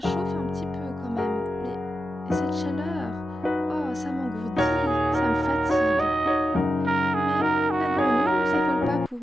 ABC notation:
X:1
M:4/4
L:1/8
Q:"Swing 16ths" 1/4=106
K:F#
V:1 name="Trumpet"
z8 | z8 | A G A A c d2 z | A G A F G A2 z |]
V:2 name="Grand piano"
[FGA]4 [FGA]4 | [DFB]4 [DFB]4 | [DFc]2 [DFc]2 [DFc] [DFc] [DFc] [DFA]- | [DFA]2 [DFA]2 [DFc] [DFA] [DFA] [CEA] |]
V:3 name="Grand piano" clef=bass
[F,,C,]8 | [F,,F,]8 | [D,,A,,]6- [D,,A,,] [F,,C,]- | [F,,C,]6- [F,,C,] [A,,E,] |]